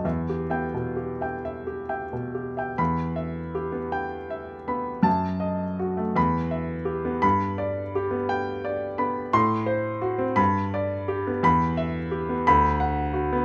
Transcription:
<<
  \new Staff \with { instrumentName = "Grand piano" } { \time 6/8 \key e \minor \tempo 4. = 56 << { r8 g''16 r2 r16 | b''4 r2 | a''4 r8 b''4 r8 | b''4 r2 |
c'''4 r8 b''4 r8 | b''4 r8 b''4 r8 | } \\ { e''16 g'16 e''16 b,16 g'16 <e'' g''>16 e''16 g'16 <e'' g''>16 b,16 g'16 <e'' g''>16 | r8 e''8 g'8 g''8 e''8 b''8 | r8 dis''8 fis'8 r8 e''8 g'8 | r8 d''8 g'8 g''8 d''8 b''8 |
r8 c''8 fis'8 r8 d''8 g'8 | r8 e''8 g'8 r8 fis''8 fis'8 | } >> }
  \new Staff \with { instrumentName = "Grand piano" } { \time 6/8 \key e \minor e,8 b8. r4. r16 | e,4~ e,16 b8 r8. b8 | fis,4~ fis,16 a16 e,4~ e,16 b16 | g,4~ g,16 b8 r8. b8 |
a,4~ a,16 c'16 g,4~ g,16 b16 | e,4~ e,16 b16 d,4~ d,16 b16 | }
>>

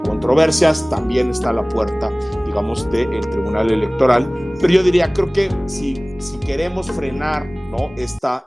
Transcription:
<<
  \new Staff \with { instrumentName = "Duduk" } { \time 6/8 \key ees \dorian \tempo 4. = 44 ees'4 ges'8 aes'4. | bes'2~ bes'8 r8 | r2. | }
  \new Staff \with { instrumentName = "Clean electric guitar" } { \time 6/8 \key ees \dorian ees16 des'16 aes16 ges'16 des'16 ges'16 ees16 des'16 aes16 ges'16 des'16 ges'16 | des16 f'16 bes16 aes'16 f'16 aes'16 des16 f'16 bes16 aes'16 f'16 aes'16 | ges16 f'16 bes16 aes'16 f'16 aes'16 ges16 f'16 bes16 aes'16 f'16 aes'16 | }
  \new Staff \with { instrumentName = "Reed electric piano" } { \time 6/8 \key ees \dorian <ges bes des' f' aes'>4 r8 <ges bes des' a' bes' f''>4 r8 | <f bes des' ees' g' aes'>4 r8 <f bes des' ees' aes'>4 r8 | <ges bes des' f' aes'>4 r8 <ges bes des' f' aes'>4 r8 | }
  \new Staff \with { instrumentName = "Analog synth bass" } { \clef bass \time 6/8 \key ees \dorian ees,4 c,4. d,8 | des,4 c,4 bes,,8 g,,8 | ges,,4 f,,4. a,,8 | }
  \new DrumStaff \with { instrumentName = "Drums" } \drummode { \time 6/8 <hh bd>8 hh8 <hh bd>8 <hh ss>8 hh8 <hh bd>8 | <hh bd>8 hh8 hh8 <hh ss>8 hh8 <hh bd>8 | <hh bd>8 hh8 <hh bd>8 <hh ss>8 hh8 <hh bd>8 | }
>>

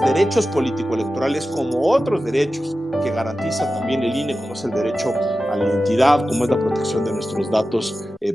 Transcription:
<<
  \new Staff \with { instrumentName = "Upright piano" } { \time 3/4 \key g \major \tempo 4 = 67 <g' g''>2 r4 | d''8 e''16 fis''16 e''4 d''16 e''16 d''16 c''16 | b'4 a'16 g'16 a'8 g'4 | }
  \new Staff \with { instrumentName = "Upright piano" } { \clef bass \time 3/4 \key g \major g,8 e8 g8 e8 d8 e8 | g,8 g8 a8 g8 fis8 g8 | g,8 d8 a8 g8 fis8 g8 | }
>>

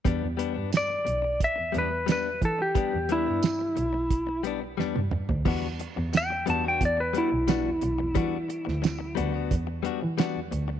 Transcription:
<<
  \new Staff \with { instrumentName = "Electric slide guitar" } { \time 4/4 \key e \minor \tempo 4 = 89 r4 d''4 e''8 b'8 b'8 a'16 g'16~ | g'8 e'2 r4. | r4 g''8 a''16 g''16 d''16 b'16 e'4.~ | e'4. r2 r8 | }
  \new Staff \with { instrumentName = "Clean electric guitar" } { \time 4/4 \key e \minor <g b d'>16 r16 <g b d'>16 <b d'>16 r4. <g b d'>16 r16 <g b d'>16 r8. | <g b d'>16 r16 <g b d'>16 <b d'>16 r4. <g b d'>16 r16 <g b d'>16 r8. | <g b d' fis'>16 r4 r16 <g b d' fis'>16 <b d' fis'>16 r8 <g b d' fis'>16 r16 <g b d' fis'>16 r8. | <g b d' fis'>16 r4 r16 <g b d' fis'>16 <b d' fis'>16 r8 <g b d' fis'>16 r16 <g b d' fis'>16 r8. | }
  \new Staff \with { instrumentName = "Double bass" } { \clef bass \time 4/4 \key e \minor e,16 e,8 g,8 r16 b,,8 r16 e,16 e,4 e8~ | e16 e,16 r16 g,8. b,,4. e,16 g,8 d,16 | e,8 r16 e,8. e,8 e,8 r16 b,,16 r16 e,16 b,,16 e,16 | e8. d,8. d,8 e,8 r16 e16 r16 e,16 d,8 | }
  \new DrumStaff \with { instrumentName = "Drums" } \drummode { \time 4/4 <hh bd>8 hh8 <hh sn tamb>8 hh8 <hh bd>8 hh8 <hh sn tamb>8 <hh bd>8 | <hh bd>8 hh8 <hh sn tamb>8 hh8 <hh bd>8 hh8 sn16 tommh16 toml16 tomfh16 | <cymc bd>8 hh8 <hh sn tamb>8 hh8 <hh bd>8 hh8 <hh sn tamb>8 hh8 | <hh bd>8 hh16 sn16 <hh sn tamb>8 hh8 <hh bd>8 hh8 <hh sn tamb>8 hh8 | }
>>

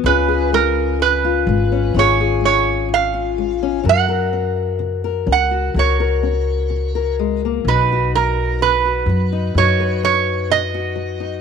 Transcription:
<<
  \new Staff \with { instrumentName = "Resonator guitar played with a steel bar" } { \time 4/4 \key b \major \tempo 4 = 63 b'8 ais'8 b'4 cis''8 cis''8 eis''4 | fis''4. fis''8 cis''4. r8 | b'8 ais'8 b'4 cis''8 cis''8 dis''4 | }
  \new Staff \with { instrumentName = "Steel-string acoustic guitar" } { \time 4/4 \key b \major << { <cis' eis' gis'>16 gis'4 eis'8 cis'16 <cis' eis' gis'>16 gis'4 eis'8 cis'16 | <fis' ais'>16 ais'4 ais'8 fis'16 <fis' ais'>16 ais'4 ais'8. | <dis' fis'>16 fis'4 fis'8 dis'16 <dis' fis' b'>16 b'4 fis'8 dis'16 | } \\ { cis8 gis8 gis,8 gis8 cis8 gis8 gis,8 gis8 | fis8 cis'8 cis8 cis'8 fis8 cis'8 cis8 gis16 ais16 | b,8 fis8 b,8 fis8 b,8 fis8 b,8 fis8 | } >> }
  \new Staff \with { instrumentName = "Upright bass" } { \clef bass \time 4/4 \key b \major cis,4. gis,,8 gis,,2 | fis,4. cis,8 cis,2 | b,,4. fis,8 fis,2 | }
>>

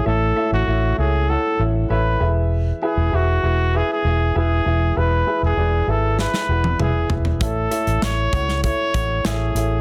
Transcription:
<<
  \new Staff \with { instrumentName = "Upright piano" } { \time 4/4 \key a \major \tempo 4 = 98 <e' a' cis'' e''>8 <e' a' cis'' e''>8 <e' a' cis'' e''>8 <e' a' cis'' e''>8 <e' a' cis'' fis''>8 <e' a' cis'' e''>8 <e' a' cis'' e''>8 <e' gis' b' e''>8~ | <e' gis' b' e''>8 <e' gis' b' e''>8 <e' gis' b' e''>8 <e' gis' b' e''>8 <e' gis' b' e''>8 <e' gis' b' e''>8 <e' gis' b' e''>8 <e' gis' b' e''>8 | <e' gis' b' e''>8 <e' gis' b' e''>8 <e' gis' b' d''>8 <e' gis' b' e''>8 <e' gis' b' e''>8 <e' gis' b' fis''>8 <e' gis' b' e''>8 <e' b' e''>8 | <e' a' cis'' e''>8 <e' a' cis'' e''>8 r8 <e' a' cis'' fis''>8 <e' a' cis'' e''>8 <e' a' fis''>8 <e' a' cis'' e''>8 <e' a' cis'' e''>8 | }
  \new Staff \with { instrumentName = "Upright piano" } { \clef bass \time 4/4 \key a \major a,4. r2 e8~ | e4 r2 r8 e8~ | e4 r2. | a,4. r2 r8 | }
  \new Staff \with { instrumentName = "Trumpet" } { \time 4/4 \key a \major a'8. fis'8. gis'8 a'8 r8 b'8. r16 | r8 gis'8 fis'4 gis'16 gis'8. gis'4 | b'8. gis'8. a'8 b'4 gis'8 r8 | a'4 cis''4 cis''4 gis'4 | }
  \new Staff \with { instrumentName = "Fingered electric bass" } { \clef bass \time 4/4 \key a \major a,,8 r16 a,,16 a,,8 cis,8. r16 a,,8 a,,8 e,,8~ | e,,8 r16 e,,16 e,,8 e,,8. r16 e,,8 e,,8 e,,8 | e,,8 r16 e,,16 e,,8 gis,,8. r16 e,,8 e,,8 e,,8 | a,,8 r16 a,,16 a,,8 cis,8. r16 a,,8 a,,8 a,,8 | }
  \new DrumStaff \with { instrumentName = "Drums" } \drummode { \time 4/4 r4 r4 r4 r4 | r4 r4 r4 r4 | r4 r4 sn16 sn8 tommh16 toml8 tomfh16 tomfh16 | <hh bd>8 hh16 hh16 <hh sn>8 <hh bd>16 sn16 <hh bd>8 <hh bd>8 <hh sn>8 hh8 | }
>>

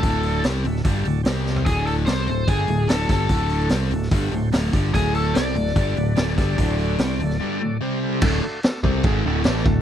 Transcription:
<<
  \new Staff \with { instrumentName = "Electric slide guitar" } { \time 4/4 \key d \mixolydian \tempo 4 = 146 a'4 r2. | gis'8 a'8 c''4 gis'4 a'8 a'8~ | a'4 r2. | gis'8 a'8 d''2.~ |
d''2. r4 | r1 | }
  \new Staff \with { instrumentName = "Tonewheel organ" } { \time 4/4 \key d \mixolydian <d' fis' a' d''>8 <d' fis' a' d''>8 <d' fis' a' d''>8 <d' fis' a' e''>8 <d' fis' a' d''>8 <d' fis' a' d''>8 <g c' g' c''>8 <g c' g' c''>8 | <a d' fis' a'>8 <a d' fis' a'>8 <a d' fis' a'>8 <a d' fis' a'>8 <a d' fis' a'>8 <a d' fis' a'>8 <a d' fis' a'>8 <a d' fis' a'>8 | <a d' fis' a'>8 <a d' fis' a'>8 <a d' fis' a'>8 <a d' fis' a'>8 <a d' fis' b'>8 <a d' fis' c''>8 <a d' fis' a'>8 <a d' fis' a'>8 | <a d' fis' c''>8 <a d' fis' a'>8 <a d' fis' a'>8 <a d' fis' a'>8 <a d' fis' a'>8 <a d' fis' b'>8 <a d' fis' a'>8 <a d' fis' a'>8 |
<a d' fis' c''>8 <a d' fis' a'>8 <a d' fis' c''>8 <a d' fis' a'>8 <a d' fis' a'>8 <a d' fis' a'>8 <g c' g' c''>8 <g c' g' a'>8 | <a d' fis' a'>8 <a d' fis' a'>8 <a d' fis' a'>8 <a d' fis' a'>8 <a d' fis' a'>8 <a d' fis' a'>8 <a d' fis' a'>8 <a d' fis' a'>8 | }
  \new Staff \with { instrumentName = "Overdriven electric guitar" } { \clef bass \time 4/4 \key d \mixolydian <d, a, d>4 <c g c'>8 <d, a,>8 <g, d g>8 <d, a,>8 <c g c'>4 | <d, a, d>4 <c g c'>8 <d, a,>8 <g, d g>8 <d, a,>8 <d, a, d>8 <g, d g>8 | <d, a, d>4 <c g c'>8 <d, a,>8 <g, d g>8 <d, a,>8 <d, a, d>8 <g, d g>8 | <d, a, d>4 <c g c'>8 <d, a,>8 <g, d g>8 <d, a,>8 <d, a, d>8 <g, d g>8 |
<d, a, d>4 <c g c'>8 <d, a,>8 <g, d g>8 <d, a,>8 <c g c'>4 | <d, a, d>8 r4 <c g c'>8 <gis, ees gis>8 <d, a, d>8 <a, e a>8 <d, a,>8 | }
  \new Staff \with { instrumentName = "Picked electric bass" } { \clef bass \time 4/4 \key d \mixolydian d,,4 c,8 d,,8 g,,8 d,,8 c,4 | d,,4 c,8 d,,8 g,,8 d,,8 d,,8 g,,8 | d,,4 c,8 d,,8 g,,8 d,,8 d,,8 g,,8 | d,,4 c,8 d,,8 g,,8 d,,8 d,,8 g,,8 |
d,,4 c,8 d,,8 r2 | d,,8 r4 c,8 gis,,8 d,,8 a,,8 d,,8 | }
  \new DrumStaff \with { instrumentName = "Drums" } \drummode { \time 4/4 <hho bd>8 hho8 <hho sn>8 hho16 sn16 <hho bd>8 hho8 <hho sn>8 sn16 tomfh16 | <hho bd>8 hho8 <hho sn>8 hho8 <hho bd>8 hho8 <hho sn>8 <hho bd sn>8 | <hho bd>8 hho8 <hho sn>8 hho16 sn16 <hho bd>8 hho8 <hho sn>8 <hho bd>8 | <hho bd>8 hho8 <hho sn>8 hho16 sn16 <hho bd>8 hho8 <hho sn>8 <hho bd sn>8 |
<hho bd>8 hho8 <hho sn>8 hho16 sn16 r4 r4 | <cymc bd>4 <cymc sn>8 bd8 <cymc bd>4 <cymc sn>16 sn16 bd8 | }
>>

